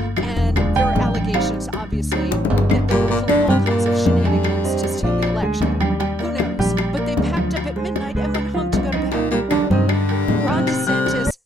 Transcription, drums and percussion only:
0.17 high bongo medium
0.17 high conga loud
0.17 high timbale medium
0.17 low timbale medium
0.17 claves medium
0.37 high conga loud
0.56 high bongo medium
0.56 high conga soft
0.56 low conga medium
0.56 high timbale medium
0.56 claves medium
0.75 high bongo soft
0.75 high conga soft
0.75 low conga medium
0.75 high timbale medium
0.95 high bongo soft
0.95 low bongo medium
0.95 high conga medium
0.95 low timbale medium
1.15 high bongo soft
1.15 high conga medium
1.15 high timbale medium
1.34 high bongo medium
1.34 high conga soft
1.34 high timbale loud
1.34 claves medium
1.54 high bongo soft
1.54 high conga soft
1.73 high bongo medium
1.73 high conga medium
1.73 high timbale medium
1.73 low timbale medium
2.12 high bongo medium
2.12 high timbale loud
2.12 claves medium
2.31 high bongo medium
2.31 high conga soft
2.31 high timbale medium
2.45 low bongo medium
2.50 high conga medium
2.50 low timbale loud
2.58 low bongo medium
2.70 low bongo loud
2.70 high conga medium
2.70 low timbale medium
2.70 claves medium
2.89 high bongo medium
2.89 high conga soft
2.89 high timbale medium
3.08 high bongo soft
3.08 high conga soft
3.08 high timbale medium
3.28 high bongo medium
3.28 high conga loud
3.28 high timbale medium
3.28 low timbale medium
3.28 claves medium
3.48 high conga medium
3.66 high bongo medium
3.66 high conga soft
3.66 high timbale medium
3.66 claves medium
3.86 high bongo soft
3.86 high conga soft
3.86 high timbale medium
4.05 high bongo soft
4.05 low bongo medium
4.05 high conga medium
4.05 low timbale medium
4.24 high bongo soft
4.24 high conga medium
4.24 high timbale medium
4.44 high bongo medium
4.44 high conga soft
4.44 high timbale medium
4.44 claves medium
4.64 high bongo soft
4.64 high conga soft
4.83 high bongo medium
4.83 high conga medium
4.83 high timbale medium
4.83 low timbale medium
5.22 high bongo medium
5.22 high conga soft
5.22 high timbale medium
5.22 claves medium
5.42 high bongo soft
5.42 high conga soft
5.61 high bongo soft
5.61 low bongo medium
5.61 high conga medium
5.61 high timbale medium
5.61 low timbale medium
5.81 high bongo soft
5.81 high conga medium
5.81 high timbale medium
5.81 claves medium
6.00 high bongo medium
6.00 high conga soft
6.00 high timbale medium
6.19 high bongo soft
6.19 high conga soft
6.19 high timbale medium
6.38 high bongo medium
6.38 high conga medium
6.38 high timbale medium
6.38 low timbale medium
6.38 claves medium
6.59 high conga medium
6.77 high bongo medium
6.77 high conga soft
6.77 high timbale medium
6.77 claves medium
6.97 high bongo soft
6.97 high conga soft
6.97 high timbale medium
7.17 high bongo soft
7.17 low bongo medium
7.17 high conga medium
7.17 low timbale medium
7.37 high bongo soft
7.37 high conga medium
7.37 high timbale medium
7.56 high bongo medium
7.56 high conga soft
7.56 high timbale medium
7.56 claves medium
7.76 high bongo soft
7.76 high conga soft
7.96 high bongo medium
7.96 high conga medium
7.96 high timbale medium
7.96 low timbale medium
8.34 high bongo medium
8.34 high conga soft
8.34 high timbale medium
8.34 claves medium
8.54 high bongo soft
8.54 high conga soft
8.73 high bongo soft
8.73 low bongo medium
8.73 high conga medium
8.73 high timbale medium
8.73 low timbale medium
8.92 high bongo soft
8.92 high conga medium
8.92 high timbale medium
8.92 claves medium
9.12 high bongo medium
9.12 high conga soft
9.12 high timbale medium
9.31 high bongo soft
9.31 high conga soft
9.31 high timbale medium
9.51 high bongo medium
9.51 high conga loud
9.51 high timbale medium
9.51 low timbale medium
9.51 claves medium
9.71 high conga medium
9.89 high bongo medium
9.89 high conga soft
9.89 high timbale medium
9.89 claves medium
10.09 high bongo soft
10.09 high timbale medium
10.28 high bongo soft
10.28 low bongo medium
10.28 high conga medium
10.28 low timbale medium
10.48 high bongo soft
10.48 high conga medium
10.48 high timbale medium
10.67 high bongo medium
10.67 high conga soft
10.67 high timbale medium
10.67 claves medium
10.87 high bongo soft
10.87 high conga soft
11.06 high bongo medium
11.06 high conga medium
11.06 high timbale medium
11.06 low timbale medium

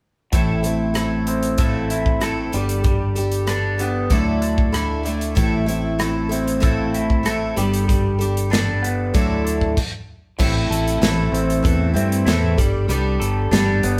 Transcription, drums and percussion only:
0.33 kick loud
0.33 closed hi-hat medium
0.64 closed hi-hat medium
0.95 cross-stick loud
0.95 closed hi-hat medium
1.27 closed hi-hat medium
1.43 closed hi-hat medium
1.58 kick loud
1.58 closed hi-hat medium
1.90 closed hi-hat medium
2.06 kick medium
2.21 cross-stick loud
2.21 closed hi-hat medium
2.53 closed hi-hat medium
2.69 closed hi-hat medium
2.84 kick loud
2.84 closed hi-hat medium
3.16 closed hi-hat medium
3.32 closed hi-hat medium
3.47 cross-stick loud
3.47 closed hi-hat medium
3.79 closed hi-hat medium
4.10 kick loud
4.10 closed hi-hat medium
4.42 closed hi-hat medium
4.58 kick medium
4.74 cross-stick loud
4.74 closed hi-hat medium
5.06 closed hi-hat medium
5.21 closed hi-hat medium
5.37 kick loud
5.37 closed hi-hat medium
5.68 closed hi-hat medium
5.99 cross-stick loud
5.99 closed hi-hat medium
6.32 closed hi-hat medium
6.47 closed hi-hat medium
6.63 kick loud
6.63 closed hi-hat medium
6.94 closed hi-hat medium
7.10 kick medium
7.25 cross-stick loud
7.25 closed hi-hat medium
7.57 closed hi-hat medium
7.73 closed hi-hat medium
7.89 kick loud
7.89 closed hi-hat medium
8.21 closed hi-hat medium
8.37 closed hi-hat medium
8.53 snare loud
8.53 closed hi-hat medium
8.84 closed hi-hat medium
9.15 kick loud
9.15 closed hi-hat medium
9.47 closed hi-hat medium
9.61 kick medium
9.77 kick medium
9.77 crash medium
10.40 kick medium
10.40 crash medium
10.72 closed hi-hat medium
10.87 closed hi-hat medium
11.03 snare loud
11.03 closed hi-hat medium
11.34 closed hi-hat medium
11.50 closed hi-hat medium
11.65 kick loud
11.65 closed hi-hat medium
11.96 closed hi-hat medium
12.12 closed hi-hat medium
12.28 snare loud
12.28 closed hi-hat medium
12.58 kick medium
12.58 closed hi-hat medium
12.90 closed hi-hat medium
13.22 closed hi-hat medium
13.53 snare loud
13.53 closed hi-hat medium
13.83 closed hi-hat medium

